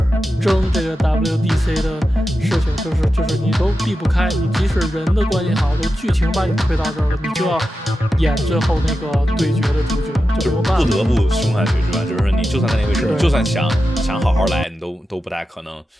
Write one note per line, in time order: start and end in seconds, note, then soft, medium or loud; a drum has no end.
0.00 0.18 A1 loud
0.12 0.25 A3 loud
0.24 0.34 C2 medium
0.24 0.39 A2 loud
0.24 open hi-hat loud
0.38 0.57 A2 medium
0.38 0.47 A3 loud
0.49 0.57 B2 medium
0.49 kick loud
0.49 clap loud
0.63 0.72 E2 medium
0.63 kick medium
0.74 0.79 A3 loud
0.74 open hi-hat medium
1.00 1.05 A2 medium
1.00 kick loud
1.14 1.27 A3 loud
1.25 1.72 A2 medium
1.25 1.41 A2 loud
1.25 open hi-hat loud
1.39 1.49 A3 loud
1.51 1.58 B2 medium
1.51 kick loud
1.51 clap loud
1.76 1.87 E1 medium
1.76 1.81 A3 loud
1.76 open hi-hat medium
2.02 2.22 A1 loud
2.02 2.06 A2 medium
2.02 kick loud
2.16 2.29 A3 loud
2.27 2.38 C2 medium
2.27 2.43 A2 loud
2.27 open hi-hat medium
2.41 2.60 A2 medium
2.41 2.51 A3 loud
2.52 2.60 B2 medium
2.52 kick loud
2.52 clap loud
2.67 2.75 E2 medium
2.78 2.83 A3 loud
2.78 open hi-hat medium
2.92 kick medium
3.03 3.08 A2 medium
3.03 kick loud
3.17 3.30 A3 loud
3.29 3.75 A2 medium
3.29 3.44 A2 loud
3.29 open hi-hat loud
3.43 3.52 A3 medium
3.54 3.62 B2 medium
3.54 kick loud
3.54 clap loud
3.80 3.90 A2 loud
3.80 3.84 A3 loud
3.80 open hi-hat medium
4.05 4.25 A1 loud
4.05 4.10 A2 medium
4.05 kick loud
4.19 4.32 A3 loud
4.30 4.41 C2 medium
4.30 4.46 A2 medium
4.30 open hi-hat medium
4.44 4.63 A2 medium
4.44 4.54 A3 loud
4.56 4.64 B2 medium
4.56 kick loud
4.56 clap loud
4.70 4.79 E2 medium
4.70 kick medium
4.81 4.86 A3 loud
4.81 open hi-hat medium
5.07 5.11 A2 medium
5.07 kick loud
5.21 5.34 A3 loud
5.32 5.48 A2 medium
5.32 5.79 A2 medium
5.32 open hi-hat medium
5.46 5.56 A3 loud
5.57 5.65 B2 medium
5.57 kick loud
5.57 clap loud
5.83 5.94 E1 medium
5.83 5.88 A3 loud
5.83 open hi-hat medium
6.08 6.29 A1 loud
6.08 6.13 A2 medium
6.08 kick loud
6.22 6.35 A3 loud
6.34 6.45 C2 medium
6.34 6.49 A2 loud
6.34 open hi-hat medium
6.48 6.67 A2 medium
6.48 6.57 A3 loud
6.59 6.67 B2 medium
6.59 kick loud
6.59 clap loud
6.73 6.82 E2 medium
6.85 6.89 A3 loud
6.85 clap soft
6.85 open hi-hat medium
6.99 kick medium
7.10 7.15 A2 medium
7.24 7.34 A3 loud
7.36 7.51 E3 loud
7.36 open hi-hat loud
7.50 7.53 A2 medium
7.61 7.66 A2 loud
7.61 clap loud
7.86 7.94 A2 medium
7.86 open hi-hat medium
8.00 8.07 A2 medium
8.12 8.32 A1 loud
8.12 8.16 A2 medium
8.12 14.64 E3 medium
8.12 14.64 C4 medium
8.12 12.17 A4 medium
8.12 kick loud
8.26 8.39 A3 loud
8.37 8.48 C2 medium
8.37 8.53 A2 loud
8.37 open hi-hat medium
8.51 8.70 A2 medium
8.51 8.61 A3 loud
8.62 8.70 B2 medium
8.62 kick loud
8.62 clap loud
8.77 8.85 E2 medium
8.77 kick medium
8.88 8.93 A3 loud
8.88 open hi-hat medium
9.13 9.18 A2 medium
9.13 kick loud
9.28 9.41 A3 loud
9.39 9.86 A2 medium
9.39 9.54 A2 medium
9.39 open hi-hat loud
9.53 9.62 A3 loud
9.64 9.72 B2 medium
9.64 kick loud
9.64 clap loud
9.90 10.01 E1 medium
9.90 9.94 A3 loud
9.90 open hi-hat medium
10.15 10.35 A1 medium
10.15 10.20 A2 medium
10.15 kick loud
10.29 10.42 A3 loud
10.41 10.51 C2 medium
10.41 10.56 A2 medium
10.41 open hi-hat loud
10.54 10.74 A2 medium
10.54 10.64 A3 loud
10.66 10.74 B2 medium
10.66 kick loud
10.66 clap loud
10.80 10.89 E2 medium
10.91 10.96 A3 loud
10.91 open hi-hat medium
11.05 kick medium
11.17 11.21 A2 medium
11.17 kick loud
11.31 11.44 A3 loud
11.42 11.58 A2 loud
11.42 11.89 A2 medium
11.42 open hi-hat loud
11.56 11.66 A3 loud
11.68 11.75 B2 medium
11.68 kick loud
11.68 clap loud
11.93 12.04 A2 loud
11.93 11.98 A3 loud
11.93 open hi-hat medium
12.19 12.39 A1 loud
12.19 12.23 A2 medium
12.19 14.64 C5 medium
12.19 kick loud
12.32 12.45 A3 medium
12.44 12.55 C2 medium
12.44 12.59 A2 loud
12.44 open hi-hat loud
12.58 12.77 A2 medium
12.58 12.67 A3 loud
12.69 12.77 B2 medium
12.69 kick loud
12.69 clap loud
12.83 12.92 E2 medium
12.83 kick medium
12.95 12.99 A3 loud
12.95 open hi-hat medium
13.20 13.25 A2 medium
13.20 kick loud
13.34 13.47 A3 loud
13.46 13.61 A2 loud
13.46 13.92 A2 medium
13.46 open hi-hat loud
13.60 13.69 A3 loud
13.71 13.79 B2 medium
13.71 kick loud
13.71 clap loud
13.97 14.07 E1 medium
13.97 14.01 A3 loud
13.97 open hi-hat medium
14.22 14.42 A1 loud
14.22 14.27 A2 medium
14.22 kick loud
14.36 14.49 A3 loud
14.47 14.58 C2 medium
14.47 14.63 A2 loud
14.47 open hi-hat loud